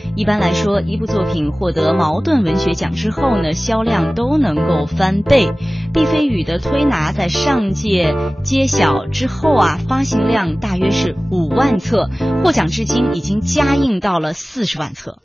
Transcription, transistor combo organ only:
\new Staff \with { instrumentName = "Transistor combo organ" } { \time 4/4 \key a \minor \tempo 4 = 173 r4 <e' a' c''>8 r4. <e' a' c''>8 r8 | r4 <e' g' c''>8 r4. <e' g' b'>8 r8 | r4 <e' gis' b'>8 r4. <e' gis' d''>8 r8 | r4 <e' a' c''>8 r4. <e' a' c''>8 r8 |
r4 <e' a' c''>8 r4. <e' a' c''>8 r8 | r4 <f' a' d''>8 r4. <f' a' d''>8 r8 | r4 <d' g' b'>8 r4. <d' g' a'>8 r8 | r4 <c' e' a'>8 r4. <c' e' a'>8 r8 |
r4 <c' e' a'>8 r4. <c' e' a'>8 r8 | r4 <d' f' a'>8 r4. <d' f' a'>8 r8 | }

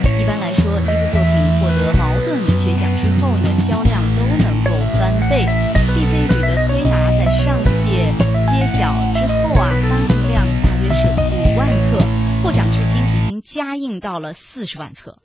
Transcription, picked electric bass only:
\new Staff \with { instrumentName = "Picked electric bass" } { \clef bass \time 7/8 \key a \lydian \tempo 4 = 110 a,,8 r8 e,4 e,4. | b,,8 r8 fis,4 fis,4. | a,,4 a,,4 a,,4. | b,,4 b,,4 b,,4. |
a,,4 a,,4 a,,4. | b,,4 b,,4 b,,4. | a,,4 a,,4 a,,4. | }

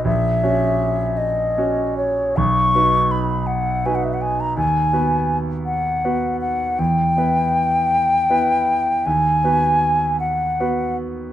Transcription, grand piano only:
\new Staff \with { instrumentName = "Grand piano" } { \time 6/8 \key b \major \tempo 4. = 53 ais,,8 <cis' fis' cis''>4. <cis' fis' cis''>4 | b,,8 <dis' fis' b'>4. <dis' fis' b'>4 | dis,8 <b fis' b'>4. <b fis' b'>4 | e,8 <b e' b'>4. <b e' b'>4 |
dis,8 <b fis' b'>4. <b fis' b'>4 | }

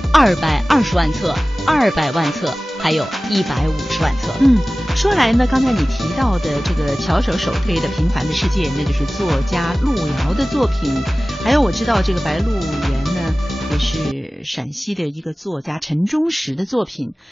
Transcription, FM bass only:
\new Staff \with { instrumentName = "FM bass" } { \clef bass \time 4/4 \key g \major \tempo 4 = 136 r8 g,,16 g,,16 r8 g,16 g,,16 r8 g,,16 g,,16 r8 g,16 g,,16 | r1 | r8 a,,16 a,,16 r8 a,16 a,,16 r8 a,,16 a,,16 r8 a,16 a,,16 | r8 a,,16 a,,16 r8 a,16 a,,16 r8 a,,16 a,,16 r8 a,16 a,,16 |
r8 b,,16 b,,16 r8 fis,,16 b,,16 r8 b,,16 b,,16 r8 fis,,16 b,,16 | r8 b,,16 b,,16 r8 fis,,16 b,,16 r8 b,,16 b,,16 r8 fis,,16 b,,16 | r8 c,16 c,16 r8 g,,16 c,16 r8 c,16 c,16 r8 g,,16 c,16 | r8 c,16 c,16 r8 g,,16 c,16 r8 c,16 c,16 r8 g,,16 c,16 | }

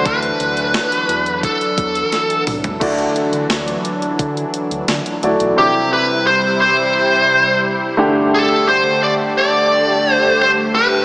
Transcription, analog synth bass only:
\new Staff \with { instrumentName = "Analog synth bass" } { \clef bass \time 4/4 \key d \mixolydian \tempo 4 = 87 d,8 d,8. r16 e,8. r16 e,8 r8 c,8 | d,8 r16 d16 d,8 r8 d8 r16 d,16 d16 r16 d,16 b,,16 | r1 | r1 | }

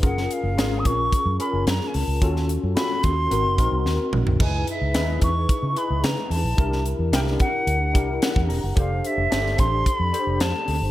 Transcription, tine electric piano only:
\new Staff \with { instrumentName = "Tine electric piano" } { \time 4/4 \key fis \major \tempo 4 = 110 << { r1 | r1 | r1 | r2. fis''8 bes''8 |
r1 | } \\ { <cis' eis' gis' ais'>8 r8 <cis' eis' gis' ais'>4 r8 <cis' eis' gis' ais'>4 r8 | <cis' eis' fis' a'>8 r8 <cis' eis' fis' a'>4 <bis dis' fis' ais'>8 <bis dis' fis' ais'>4 r8 | <dis' e' gis' b'>8 r8 <dis' e' gis' b'>4 r8 <dis' e' gis' b'>4 r8 | <d' e' g' bes'>8 r8 <d' e' g' bes'>4 r8 <d' e' g' bes'>4 r8 |
<d' g' a' c''>8 r8 <d' g' a' c''>4 r8 <d' g' a' c''>4 r8 | } >> }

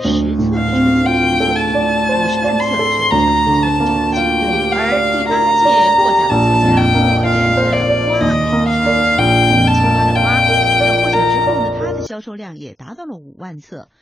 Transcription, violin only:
\new Staff \with { instrumentName = "Violin" } { \time 3/4 \key bes \major \tempo 4 = 60 r8 f''8 g''8 a''4 c'''8 | bes''8 a''8 g''8 f''8 bes''4 | a''8 g''8 f''8 d''8 ees''8 f''8 | g''8 a''8 g''4 bes''8 r8 | }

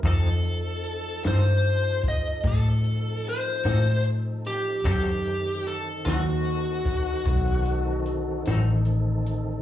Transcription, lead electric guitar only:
\new Staff \with { instrumentName = "Lead electric guitar" } { \time 12/8 \key f \major \tempo 4. = 50 a'4. c''4 ees''8 a'4 c''4 r8 g'8 | g'4 a'8 fis'2. r4. | }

